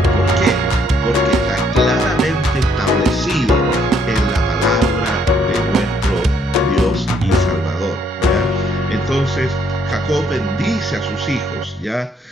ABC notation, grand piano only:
X:1
M:4/4
L:1/16
Q:"Swing" 1/4=128
K:F#
V:1 name="Grand piano"
[A,CEFc]4 z6 [A,CEFc]3 z3 | [B,DFGd]4 z6 [B,DFGd]3 z3 | [B,CEGc]4 z6 [B,CEGB]3 z3 | [A,CEFc]4 z6 [A,CEFc]3 z3 |
[A,EFc]2 z4 [A,EFc]8- [A,EFc]2- | [A,EFc]16 |]
V:2 name="Grand piano" clef=bass
z16 | B,,6 z8 z2 | C,6 z8 z2 | z16 |
F,,2 z4 F,,8- F,,2- | F,,16 |]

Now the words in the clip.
¿Por qué? Porque está claramente establecido en la palabra de nuestro Dios y Salvador, ¿ya? Entonces, Jacob bendice a sus hijos, ¿ya?